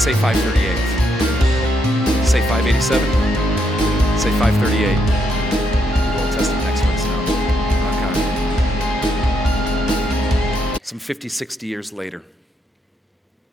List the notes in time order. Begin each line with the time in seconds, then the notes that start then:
Already playing: A#2 F3 A#3 F4 A#4 C#5 F5
0.12 G#2 A#2 F3 A#3, ride, tambourine
0.33 A#1 A#2 F3 A#3 G#5, snare, ride, tambourine
0.55 A#1 A#2 F3 A#3 A#5, kick, ride, tambourine
0.76 A#1 A#2 F3 A#3, ride, tambourine
0.89 snare
0.98 A#2 F3 A#3 G#5, kick, ride, tambourine
1.19 C#2 A#2 F3 A#3 F5, snare, ride, tambourine
1.39 C2 C3 G3 C4 E4 G4 C5, kick, crash
1.44 A#5
1.62 C2 C3 G3 C4 E5, tambourine
1.83 A#2 C3 G3 C4, ride, tambourine
2.05 C2 C3 G3 C4, snare, ride, tambourine
2.26 C2 C3 G3 C4, kick, ride, tambourine
2.37 A#5
2.49 C2 C3 G3 C4 C5, ride, tambourine
2.61 snare
2.67 C3 A#5, kick, ride
2.71 G3 C4, tambourine
2.81 C5
2.92 G1 C3 G3 C4 A#5, snare, ride, tambourine
3.08 C5
3.13 G#1 G#2 D#3 G#3 D#4 G#4 C5, kick, ride, tambourine
3.23 A#5
3.35 G#1 G#2 D#3 G#3 C5, ride, tambourine
3.50 C5
3.56 F2 G#2 D#3 G#3, ride, tambourine
3.78 G#1 G#2 D#3 G#3, snare, ride, tambourine
3.99 G#1 G#2 D#3 G#3, kick, ride, tambourine
4.22 G#1 G#2 D#3 G#3, ride, tambourine
4.34 snare
4.42 G#2 D#3 G#3, kick, ride, tambourine
4.64 C#2 G#2 D#3 G#3, snare, tambourine
4.86 G1 G#2 D#3 G#3, mid tom, tambourine
4.97 floor tom
5.07 F1 F2 C3 F3 G#3 C4 G#4, kick, crash
5.29 F3 G#3 C4 G#4 C5, ride, tambourine
5.50 F1 F3 G#3 C4 G#4 D#5, snare, ride, tambourine
5.72 F1 G#3 C4 G#4 D#5, kick, ride
5.76 F3
5.93 F1 F5, kick, ride
5.97 tambourine
6.15 F1 F5, ride, tambourine
6.37 F1 F2 C3 F3 G#3 C4 G#4, snare, ride, tambourine
6.58 C2 G#3 C4 G#4 D#5, tambourine
6.62 F3, ride
6.74 snare
6.78 F2 C5
6.82 F1 C3 F3 G#3 C4 G#4, kick, ride
7.03 F3 G#3 C4 G#4, ride, tambourine
7.25 F1 F3 G#3 C4 G#4, snare, ride, tambourine
7.47 F1 G#3 C4 G#4, kick, ride
7.51 F3
7.70 F1, kick, ride, tambourine
7.92 ride, tambourine
8.13 F1 F2 C3 F3 G#3 C4 G#4, snare, ride, tambourine
8.34 F1 F3 G#3 C4 G#4, ride, tambourine
8.49 snare
8.54 F1 F2 C3 F3 G#3 C4, kick, ride
8.58 G#4
8.77 F3 G#3 C4 G#4, ride, tambourine
8.81 C5
8.99 F1 F3 G#3 C4 G#4 D#5, ride, tambourine
9.03 snare
9.21 F1 F3 G#3 C4 G#4 D#5, kick, ride
9.45 F1 F5, kick, ride, tambourine
9.66 F1 F5, ride, tambourine
9.87 F1 F2 C3 F3 G#3 C4 G#4 F5, snare, ride, tambourine
10.09 C2 F3 G#3 C4 G#4 A#4, ride, tambourine
10.22 snare
10.30 F1 F2 C3 F3 G#3 C4 G#4 C5, kick, ride
10.34 tambourine
10.53 F3 G#3 C4 G#4, ride, tambourine
10.72 F1 F3 G#3 C4 G#4, ride, tambourine